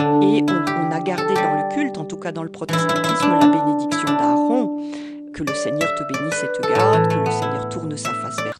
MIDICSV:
0, 0, Header, 1, 2, 480
1, 0, Start_track
1, 0, Tempo, 690449
1, 15, Time_signature, 2, 2, 24, 8
1, 975, Tempo, 660066
1, 2895, Tempo, 689655
1, 4335, Tempo, 648649
1, 6118, End_track
2, 0, Start_track
2, 0, Title_t, "Guzheng"
2, 0, Program_c, 0, 107
2, 0, Note_on_c, 0, 50, 47
2, 0, Note_on_c, 0, 57, 50
2, 0, Note_on_c, 0, 59, 47
2, 0, Note_on_c, 0, 62, 64
2, 0, Note_on_c, 0, 64, 63
2, 0, Note_on_c, 0, 67, 74
2, 329, Note_off_c, 0, 64, 0
2, 331, Note_on_c, 0, 64, 60
2, 338, Note_off_c, 0, 67, 0
2, 445, Note_off_c, 0, 59, 0
2, 465, Note_on_c, 0, 67, 70
2, 575, Note_off_c, 0, 57, 0
2, 819, Note_on_c, 0, 69, 67
2, 939, Note_off_c, 0, 67, 0
2, 942, Note_on_c, 0, 67, 66
2, 958, Note_on_c, 0, 55, 51
2, 1442, Note_off_c, 0, 50, 0
2, 1908, Note_on_c, 0, 52, 51
2, 1938, Note_off_c, 0, 64, 0
2, 1940, Note_on_c, 0, 64, 78
2, 1964, Note_off_c, 0, 62, 0
2, 1977, Note_off_c, 0, 64, 0
2, 1980, Note_on_c, 0, 64, 59
2, 2054, Note_off_c, 0, 64, 0
2, 2057, Note_on_c, 0, 64, 73
2, 2102, Note_off_c, 0, 64, 0
2, 2105, Note_on_c, 0, 64, 54
2, 2161, Note_off_c, 0, 64, 0
2, 2164, Note_on_c, 0, 64, 75
2, 2197, Note_off_c, 0, 64, 0
2, 2200, Note_on_c, 0, 64, 69
2, 2277, Note_off_c, 0, 64, 0
2, 2280, Note_on_c, 0, 64, 59
2, 2300, Note_on_c, 0, 62, 80
2, 2398, Note_off_c, 0, 55, 0
2, 2408, Note_off_c, 0, 69, 0
2, 2434, Note_off_c, 0, 62, 0
2, 2437, Note_on_c, 0, 62, 77
2, 2653, Note_off_c, 0, 67, 0
2, 2800, Note_off_c, 0, 64, 0
2, 2803, Note_on_c, 0, 64, 64
2, 2911, Note_off_c, 0, 62, 0
2, 2914, Note_on_c, 0, 62, 73
2, 3362, Note_off_c, 0, 52, 0
2, 3890, Note_on_c, 0, 74, 75
2, 4124, Note_on_c, 0, 76, 85
2, 4352, Note_off_c, 0, 74, 0
2, 4355, Note_on_c, 0, 74, 71
2, 4486, Note_on_c, 0, 71, 58
2, 4640, Note_off_c, 0, 64, 0
2, 4719, Note_on_c, 0, 69, 65
2, 4808, Note_on_c, 0, 45, 52
2, 4837, Note_off_c, 0, 69, 0
2, 4840, Note_on_c, 0, 69, 63
2, 4895, Note_off_c, 0, 62, 0
2, 4941, Note_on_c, 0, 52, 44
2, 5067, Note_on_c, 0, 57, 41
2, 5183, Note_on_c, 0, 59, 43
2, 5302, Note_on_c, 0, 64, 42
2, 5384, Note_off_c, 0, 76, 0
2, 5722, Note_off_c, 0, 74, 0
2, 5767, Note_on_c, 0, 76, 77
2, 5891, Note_off_c, 0, 52, 0
2, 5999, Note_off_c, 0, 71, 0
2, 6014, Note_on_c, 0, 74, 73
2, 6017, Note_off_c, 0, 57, 0
2, 6118, Note_off_c, 0, 45, 0
2, 6118, Note_off_c, 0, 59, 0
2, 6118, Note_off_c, 0, 64, 0
2, 6118, Note_off_c, 0, 69, 0
2, 6118, Note_off_c, 0, 74, 0
2, 6118, Note_off_c, 0, 76, 0
2, 6118, End_track
0, 0, End_of_file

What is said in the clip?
et on, on a gardé dans le culte, en tout cas dans le protestantisme, la bénédiction d'Aaron. Que le Seigneur te bénisse et te garde, que le Seigneur tourne sa face vers